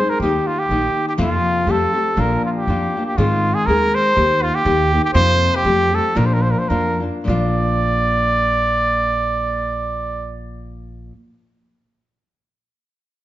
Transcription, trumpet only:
0.00 0.11 C5 medium
0.10 0.20 A#4 medium
0.21 0.48 G4 medium
0.47 0.61 F4 medium
0.59 1.08 G4 medium
1.09 1.14 G4 medium
1.21 1.72 F4 medium
1.71 2.22 A4 medium
2.20 2.45 A#4 medium
2.45 2.50 F4 medium
2.56 3.03 G4 medium
3.06 3.19 G4 medium
3.17 3.56 F4 medium
3.54 3.68 G#4 medium
3.66 3.96 A#4 medium
3.95 4.44 C5 loud
4.42 4.57 F4 medium
4.55 5.04 G4 medium
5.05 5.10 G4 medium
5.14 5.57 C5 loud
5.56 5.97 G4 loud
5.95 6.18 A4 medium
6.17 6.28 A#4 medium
6.26 6.35 C5 medium
6.34 6.44 A#4 medium
6.42 6.53 C5 medium
6.51 6.60 A#4 medium
6.59 6.70 C5 medium
6.69 7.01 A#4 medium
7.26 10.39 D5 medium

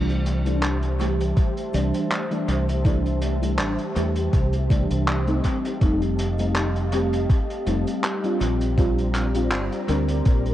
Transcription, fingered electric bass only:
0.00 1.32 C2 medium
1.74 1.91 C2 medium
2.48 3.59 C2 medium
3.59 3.76 A1 loud
3.96 4.28 E2 medium
4.33 4.85 C2 medium
4.91 5.40 C2 loud
5.81 7.25 F1 loud
7.67 7.83 F1 medium
8.41 9.52 A#1 medium
9.52 9.69 G1 loud
9.89 10.20 D2 medium
10.26 10.54 A#1 medium

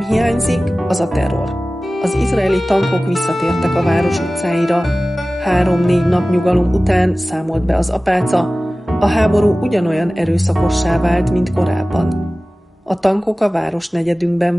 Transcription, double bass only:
0.11 0.44 E1 medium
0.45 0.60 E2 medium
0.62 1.06 G2 medium
1.12 1.27 C2 medium
1.30 1.59 G2 medium
2.13 2.43 C2 medium
2.81 3.40 C3 medium
3.47 3.63 E2 medium
3.66 3.80 C3 medium
3.83 3.97 G2 medium
3.99 4.29 E2 medium
4.83 5.13 C2 medium
5.51 5.85 C2 medium
5.85 6.00 C3 medium
6.02 6.46 G2 medium
6.52 6.66 B1 loud
6.69 6.98 F#2 medium
7.53 7.82 B1 medium
8.20 8.79 B2 loud
8.88 9.02 D#2 medium
9.05 9.19 D#2 medium
9.20 9.36 E2 loud
9.38 9.67 A2 medium
10.23 10.37 F#2 medium
10.57 10.86 B1 medium
10.91 11.23 B1 loud
11.24 11.38 B2 medium
11.41 11.85 F#2 medium
11.91 12.22 E2 loud

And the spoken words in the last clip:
hiányzik, az a terror. Az izraeli tankok visszatértek a város utcáira. Három-négy nap nyugalom után számolt be az apáca, a háború ugyanolyan erőszakossá vált, mint korábban. A tankok a város negyedünkben